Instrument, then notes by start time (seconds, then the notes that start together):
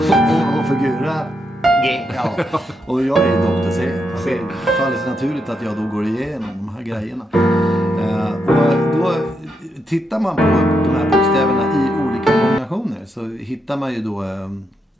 grand piano
Already playing: F2 D#3 A#3
0.12 A#2 D3 G3 G5
1.64 F5
3.16 F#2 F3 A#3 C#5
4.67 C5
7.33 G2 F3 A#3
8.48 C3 E3 A#3
10.38 F2 D#3 A3
11.12 G3 G4
12.27 A#2 D3 G3 A3 A4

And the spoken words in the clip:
och, och för Gura. G. Ja. Och jag är ju Dr. C. Ja, Det faller sig naturligt att jag då går igenom de här grejerna. Eh, och då tittar man på de här bokstäverna i olika kombinationer så hittar man ju då eh,